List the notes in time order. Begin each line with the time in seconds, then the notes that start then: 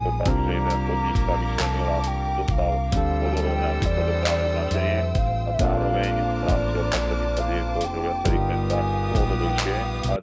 Already playing: A#1 G3 B3 D#4 F4 A#4 G#5 D#6
0.25 C2 D3 G3 A#3 C4 D4 G4 A#4 A#5 D6, kick, closed hi-hat
0.30 F4 A#4
0.70 closed hi-hat
1.15 A#1, kick, closed hi-hat
1.59 C2 A5, clap, closed hi-hat
2.04 G5, closed hi-hat
2.48 C2 F5, kick, closed hi-hat
2.92 D2 E3 G3 C4 D4 A4 C5 G5 E6, kick, closed hi-hat
2.96 G4 A4
3.33 A5
3.37 G5, closed hi-hat
3.82 E2 D5, kick, closed hi-hat
4.26 clap, closed hi-hat
4.71 F2 E5, closed hi-hat
5.15 A1 F5, kick, closed hi-hat
5.54 E5
5.59 A#1 F3 A#3 C4 D4 A#4 C5 F5 A5 D6, kick, closed hi-hat
5.63 F4 A4
6.03 closed hi-hat
6.49 A1 D5, kick, closed hi-hat
6.93 A#1 D5, clap, closed hi-hat
7.37 F5, closed hi-hat
7.81 F1 G5, closed hi-hat
8.25 G1 D#3 G3 B3 D#4 F4 G4 F5 D#6, kick, closed hi-hat
8.30 A#4
8.70 G#5, closed hi-hat
9.15 A#1 G5, kick, closed hi-hat
9.59 clap, closed hi-hat
10.03 B1, closed hi-hat